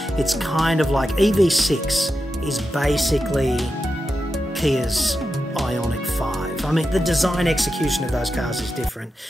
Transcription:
0.00 8.05 C#3 medium
0.00 2.05 F#3 medium
0.00 2.05 A#3 medium
0.00 0.10 F#5 loud
0.09 0.19 F#1 loud
0.09 2.05 C#4 medium
0.09 2.07 E4 medium
0.09 2.05 F#4 medium
0.09 2.05 A#4 medium
0.09 0.35 E5 loud
0.09 kick loud
0.09 closed hi-hat medium
0.21 0.41 E4 medium
0.34 0.44 F#1 loud
0.34 0.60 C#5 medium
0.34 closed hi-hat medium
0.34 mid tom medium
0.46 0.56 E4 medium
0.59 0.69 F#1 loud
0.59 0.79 C#4 medium
0.59 0.98 E5 loud
0.59 snare loud
0.59 closed hi-hat medium
0.84 0.94 F#1 loud
0.84 0.94 F#4 medium
0.84 kick medium
0.84 closed hi-hat medium
0.96 1.06 F#1 medium
0.96 1.06 E4 medium
0.96 1.08 D#5 medium
0.96 mid tom medium
1.09 1.19 F#1 loud
1.09 1.29 E4 medium
1.09 1.55 C#5 medium
1.09 kick loud
1.09 closed hi-hat medium
1.21 mid tom medium
1.34 1.44 F#2 loud
1.34 1.54 E4 medium
1.34 closed hi-hat medium
1.58 1.69 F#1 loud
1.58 1.79 F#4 medium
1.58 1.94 C#5 medium
1.58 snare loud
1.58 closed hi-hat medium
1.84 1.94 F#1 medium
1.84 1.94 E4 medium
1.84 closed hi-hat medium
1.96 2.06 E4 medium
1.96 2.80 C#5 loud
2.09 2.19 C#2 loud
2.09 6.05 E3 medium
2.09 6.05 G#3 medium
2.09 4.05 C#4 medium
2.09 4.05 E4 medium
2.09 4.07 E4 medium
2.09 4.05 G#4 medium
2.09 kick loud
2.09 closed hi-hat medium
2.21 2.41 E4 medium
2.34 2.44 C#2 loud
2.34 closed hi-hat medium
2.46 2.56 E4 medium
2.59 2.69 C#2 loud
2.59 2.79 C#4 medium
2.59 snare loud
2.59 closed hi-hat medium
2.84 2.94 C#2 loud
2.84 2.94 F#4 medium
2.84 3.48 E5 loud
2.84 kick medium
2.84 closed hi-hat medium
2.96 3.06 C#2 loud
2.96 3.06 E4 medium
2.96 mid tom medium
3.09 3.19 C#2 loud
3.09 3.29 E4 medium
3.09 kick loud
3.09 closed hi-hat medium
3.21 mid tom medium
3.34 3.44 C#2 loud
3.34 3.54 E4 medium
3.34 closed hi-hat medium
3.46 3.56 C#2 loud
3.46 3.60 F#5 loud
3.59 3.69 C#2 loud
3.59 3.79 F#4 medium
3.59 3.83 G#5 loud
3.59 snare loud
3.59 closed hi-hat medium
3.84 3.94 C#2 loud
3.84 3.94 E4 medium
3.84 4.10 F#5 medium
3.84 closed hi-hat medium
3.96 4.06 E4 medium
4.09 4.19 C#2 loud
4.09 6.05 C#4 medium
4.09 6.05 E4 medium
4.09 8.89 F#4 medium
4.09 6.05 G#4 medium
4.09 4.33 E5 loud
4.09 kick loud
4.09 closed hi-hat medium
4.21 4.41 E4 medium
4.34 4.44 C#2 loud
4.34 4.60 C#5 medium
4.34 closed hi-hat medium
4.46 4.56 E4 medium
4.59 4.69 C#2 loud
4.59 4.79 C#4 medium
4.59 4.96 E5 medium
4.59 snare loud
4.59 closed hi-hat medium
4.84 4.94 C#2 loud
4.84 4.94 F#4 medium
4.84 kick medium
4.84 closed hi-hat medium
4.96 5.06 C#2 loud
4.96 5.06 E4 medium
4.96 5.10 D#5 medium
4.96 mid tom loud
5.09 5.19 C#2 loud
5.09 5.29 E4 medium
5.09 5.58 C#5 medium
5.09 closed hi-hat medium
5.21 mid tom medium
5.34 5.44 C#3 medium
5.34 5.54 E4 medium
5.34 closed hi-hat medium
5.59 5.69 C#2 loud
5.59 5.79 F#4 medium
5.59 5.94 C#5 medium
5.59 snare loud
5.59 closed hi-hat medium
5.84 5.94 C#2 loud
5.84 5.94 E4 medium
5.84 closed hi-hat medium
5.96 6.06 E4 medium
5.96 6.55 C#5 medium
6.09 6.19 F#1 loud
6.09 8.07 F#3 medium
6.09 8.07 A#3 medium
6.09 8.05 C#4 medium
6.09 8.05 F#4 medium
6.09 8.05 A#4 medium
6.09 kick loud
6.09 closed hi-hat medium
6.21 6.41 E4 medium
6.34 6.44 F#1 loud
6.34 closed hi-hat medium
6.46 6.56 E4 medium
6.59 6.69 F#1 loud
6.59 6.79 C#4 medium
6.59 snare loud
6.59 closed hi-hat medium
6.84 6.94 F#1 loud
6.84 6.94 F#4 medium
6.84 7.42 E5 loud
6.84 kick medium
6.84 closed hi-hat medium
6.96 7.06 F#1 medium
6.96 7.06 E4 medium
6.96 mid tom medium
7.09 7.19 F#1 loud
7.09 7.29 E4 medium
7.09 kick loud
7.09 closed hi-hat medium
7.21 mid tom loud
7.34 7.44 F#1 loud
7.34 7.54 E4 medium
7.34 closed hi-hat medium
7.46 7.56 F#1 loud
7.46 7.58 F#5 loud
7.59 7.69 F#1 loud
7.59 7.79 F#4 medium
7.59 8.10 G#5 loud
7.59 snare loud
7.59 closed hi-hat medium
7.84 7.94 F#1 loud
7.84 7.94 E4 medium
7.84 closed hi-hat medium
7.96 8.06 E4 medium
8.09 8.19 B1 loud
8.09 8.89 D#3 medium
8.09 8.89 F#3 medium
8.09 8.89 B3 medium
8.09 8.89 D#4 medium
8.09 8.89 F#4 medium
8.09 8.89 B4 medium
8.09 8.89 F#5 loud
8.09 kick loud
8.09 closed hi-hat medium
8.21 8.41 F#4 medium
8.34 8.44 B1 medium
8.34 closed hi-hat medium
8.34 mid tom medium
8.46 8.56 F#4 medium
8.59 8.69 B1 loud
8.59 8.79 D#4 medium
8.59 snare loud
8.59 closed hi-hat medium
8.84 8.89 B1 loud
8.84 8.89 F#4 medium
8.84 kick medium
8.84 closed hi-hat medium

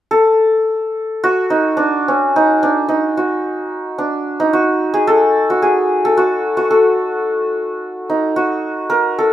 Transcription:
0.11 3.04 A4 medium
1.24 3.17 F#4 loud
1.50 1.83 D#4 medium
1.77 2.14 D4 medium
2.08 2.69 C#4 medium
2.36 2.69 D#4 medium
2.63 2.95 D4 medium
2.89 4.04 D#4 medium
3.17 4.53 F#4 medium
3.98 4.46 D4 medium
4.40 7.99 D#4 medium
4.53 5.50 F#4 medium
4.94 5.13 G#4 medium
5.07 5.68 A4 medium
5.50 6.17 F#4 medium
5.62 6.11 G#4 medium
6.05 6.70 A4 medium
6.17 6.56 F#4 medium
6.57 8.36 F#4 medium
6.71 8.96 A4 medium
8.09 9.32 D#4 medium
8.36 9.32 F#4 medium
8.90 9.24 A#4 medium
9.18 9.32 A4 medium

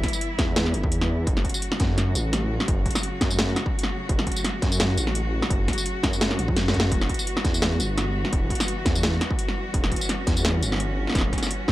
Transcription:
0.00 1.23 E3 medium
0.00 1.23 G3 medium
0.00 1.23 B3 medium
0.00 1.24 E4 loud
0.00 kick medium
0.00 snare soft
0.00 closed hi-hat soft
0.08 closed hi-hat medium
0.13 tambourine medium
0.21 closed hi-hat medium
0.39 0.75 E2 loud
0.39 kick loud
0.39 snare soft
0.39 snare medium
0.39 closed hi-hat medium
0.56 snare loud
0.56 closed hi-hat medium
0.56 tambourine soft
0.66 snare soft
0.74 0.85 G1 medium
0.74 closed hi-hat medium
0.84 1.26 E2 medium
0.84 kick loud
0.92 closed hi-hat medium
1.01 snare medium
1.27 1.43 F#1 loud
1.27 6.88 C#3 medium
1.27 6.88 F#3 medium
1.27 6.88 A3 medium
1.27 11.72 F#4 medium
1.27 kick loud
1.27 closed hi-hat medium
1.37 snare soft
1.44 kick medium
1.44 closed hi-hat soft
1.49 closed hi-hat medium
1.54 tambourine medium
1.62 closed hi-hat medium
1.72 snare medium
1.80 2.17 F#2 loud
1.80 kick loud
1.80 snare soft
1.80 closed hi-hat medium
1.82 snare soft
1.85 snare soft
1.87 snare soft
1.89 snare soft
1.92 snare soft
1.94 snare soft
1.96 snare soft
1.98 snare medium
1.98 closed hi-hat medium
2.15 2.59 A1 loud
2.15 closed hi-hat medium
2.15 tambourine medium
2.33 snare medium
2.33 closed hi-hat medium
2.60 snare soft
2.68 2.84 F#1 loud
2.68 kick loud
2.68 closed hi-hat medium
2.86 kick medium
2.86 closed hi-hat soft
2.91 closed hi-hat medium
2.95 snare medium
2.95 tambourine medium
3.03 closed hi-hat medium
3.21 3.55 F#2 loud
3.21 kick loud
3.21 snare soft
3.21 snare medium
3.21 closed hi-hat medium
3.31 tambourine medium
3.39 snare loud
3.39 closed hi-hat medium
3.39 tambourine soft
3.56 snare medium
3.56 closed hi-hat medium
3.66 kick loud
3.79 closed hi-hat medium
3.83 snare medium
4.09 4.26 F#1 loud
4.09 kick loud
4.09 closed hi-hat medium
4.19 snare medium
4.27 kick medium
4.27 closed hi-hat soft
4.32 closed hi-hat medium
4.36 tambourine medium
4.45 snare medium
4.45 closed hi-hat medium
4.62 4.99 F#2 loud
4.62 kick loud
4.62 snare soft
4.62 closed hi-hat medium
4.72 tambourine medium
4.80 snare loud
4.80 snare medium
4.80 closed hi-hat medium
4.98 5.41 A1 loud
4.98 closed hi-hat medium
4.98 tambourine medium
5.07 snare medium
5.15 closed hi-hat medium
5.42 snare medium
5.50 5.67 F#1 loud
5.50 kick loud
5.50 closed hi-hat medium
5.68 kick medium
5.68 snare medium
5.68 closed hi-hat medium
5.73 closed hi-hat medium
5.78 tambourine medium
5.86 closed hi-hat medium
6.03 6.40 F#2 loud
6.03 kick loud
6.03 snare soft
6.03 snare medium
6.03 closed hi-hat medium
6.13 tambourine medium
6.21 snare loud
6.21 closed hi-hat medium
6.21 tambourine soft
6.31 snare medium
6.39 6.50 A1 medium
6.39 closed hi-hat medium
6.48 6.91 F#2 loud
6.48 kick loud
6.57 snare medium
6.57 closed hi-hat medium
6.68 snare medium
6.74 kick medium
6.74 closed hi-hat soft
6.80 snare loud
6.91 7.08 E1 loud
6.91 11.72 E3 medium
6.91 11.72 G3 medium
6.91 9.71 B3 medium
6.91 kick loud
6.91 closed hi-hat medium
7.01 snare medium
7.09 kick medium
7.09 closed hi-hat medium
7.14 closed hi-hat medium
7.19 tambourine medium
7.27 closed hi-hat medium
7.37 snare medium
7.45 7.81 E2 loud
7.45 kick loud
7.45 snare soft
7.45 closed hi-hat medium
7.54 tambourine medium
7.62 snare loud
7.62 snare medium
7.62 closed hi-hat medium
7.80 8.24 G1 loud
7.80 closed hi-hat medium
7.80 tambourine medium
7.98 snare medium
7.98 closed hi-hat medium
8.25 snare medium
8.33 8.49 E1 loud
8.33 kick loud
8.33 closed hi-hat medium
8.50 kick medium
8.50 closed hi-hat medium
8.55 closed hi-hat medium
8.60 snare medium
8.60 tambourine medium
8.68 closed hi-hat medium
8.86 9.20 E2 loud
8.86 kick loud
8.86 snare soft
8.86 snare medium
8.86 closed hi-hat medium
8.95 tambourine medium
9.03 snare loud
9.03 closed hi-hat medium
9.03 tambourine soft
9.21 snare medium
9.21 closed hi-hat medium
9.31 kick loud
9.39 closed hi-hat medium
9.48 snare medium
9.74 9.90 E1 loud
9.74 11.72 C#4 medium
9.74 kick loud
9.74 closed hi-hat medium
9.84 snare medium
9.92 kick medium
9.92 closed hi-hat soft
9.96 closed hi-hat medium
10.01 tambourine medium
10.09 snare medium
10.09 closed hi-hat medium
10.27 10.64 E2 loud
10.27 kick loud
10.27 snare soft
10.27 closed hi-hat medium
10.37 tambourine medium
10.45 snare loud
10.45 snare medium
10.45 closed hi-hat medium
10.48 snare medium
10.51 snare soft
10.62 11.06 G1 loud
10.62 closed hi-hat medium
10.62 tambourine medium
10.72 snare soft
10.74 snare soft
10.76 snare soft
10.78 snare soft
10.78 closed hi-hat medium
11.07 snare soft
11.10 snare soft
11.12 11.32 E1 loud
11.12 kick loud
11.12 snare soft
11.15 snare medium
11.15 closed hi-hat medium
11.18 snare medium
11.21 snare medium
11.33 kick medium
11.33 snare soft
11.33 closed hi-hat soft
11.38 snare soft
11.38 closed hi-hat medium
11.43 snare soft
11.43 tambourine medium
11.47 snare soft
11.47 closed hi-hat medium
11.68 11.72 E2 loud
11.68 kick loud
11.68 snare soft
11.68 snare medium

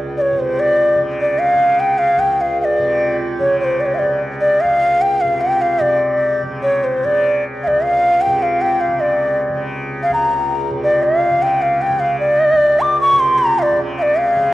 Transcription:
0.00 2.16 C#2 medium
0.00 0.32 C3 medium
0.00 0.95 C#3 medium
0.18 0.41 C#5 medium
0.18 0.22 D5 medium
0.32 2.79 C3 medium
0.39 0.61 C5 medium
0.60 1.00 D5 medium
0.95 1.53 C#3 medium
1.20 1.40 D5 medium
1.39 1.81 F5 medium
1.53 3.40 C#3 medium
1.80 2.00 G5 medium
1.98 2.21 F5 medium
2.17 4.63 C#2 medium
2.17 2.42 G5 medium
2.41 2.60 F5 medium
2.61 3.17 D5 medium
2.61 2.65 F5 medium
2.79 5.23 C3 medium
3.40 4.02 C#3 medium
3.40 3.59 C#5 medium
3.60 3.65 C#5 medium
3.64 3.82 C5 medium
3.80 3.88 D5 medium
3.86 3.96 C#5 medium
3.95 4.00 F5 medium
3.99 6.43 C#3 soft
3.99 4.21 D5 medium
4.41 4.62 D5 medium
4.61 7.66 C#2 soft
4.61 5.03 F5 medium
5.01 5.22 G5 medium
5.21 5.80 C3 medium
5.21 5.42 F5 medium
5.41 5.63 G5 medium
5.61 5.83 F5 medium
5.80 8.26 C3 medium
5.80 6.42 D5 medium
6.43 7.05 C#3 medium
6.63 6.85 C#5 medium
6.84 7.06 C5 medium
7.05 8.88 C#3 medium
7.05 7.43 D5 medium
7.63 10.09 C#2 medium
7.63 7.68 F5 medium
7.67 7.85 D5 medium
7.83 8.23 F5 medium
8.21 8.44 G5 medium
8.26 10.70 C3 medium
8.42 8.63 F5 medium
8.61 8.82 G5 medium
8.80 9.02 F5 medium
8.88 9.49 C#3 soft
9.00 9.61 D5 medium
9.49 11.31 C#3 medium
10.03 10.12 F5 medium
10.10 12.52 C#2 medium
10.14 10.68 A#5 medium
10.70 13.12 C3 medium
10.84 11.04 D5 medium
11.03 11.43 F5 medium
11.31 11.90 C#3 medium
11.42 11.63 G5 medium
11.62 11.83 F5 medium
11.81 12.01 G5 medium
11.90 13.72 C#3 medium
11.99 12.19 F5 medium
12.19 12.82 D5 medium
12.52 14.53 C#2 medium
12.80 13.00 D6 medium
13.01 13.21 C#6 loud
13.13 14.53 C3 medium
13.19 13.40 C6 medium
13.38 13.60 A#5 loud
13.59 13.79 D5 medium
13.59 13.63 F5 medium
13.72 14.36 C#3 medium
13.98 14.03 F5 medium
14.02 14.20 D5 medium
14.18 14.53 F5 medium
14.36 14.53 C#3 medium

